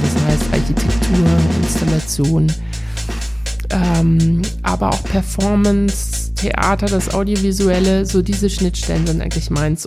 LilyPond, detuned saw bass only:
\new Staff \with { instrumentName = "Detuned saw bass" } { \clef bass \time 4/4 \key c \major \tempo 4 = 123 e,16 r16 e,,4 a,,8. r16 e,8. g,,16 d,16 a,,16 | a,,1~ | a,,1~ | a,,1~ |
a,,1 | }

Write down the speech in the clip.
Das heißt Architektur, Installation, ähm, aber auch Performance, Theater, das Audiovisuelle, so diese Schnittstellen sind eigentlich meins.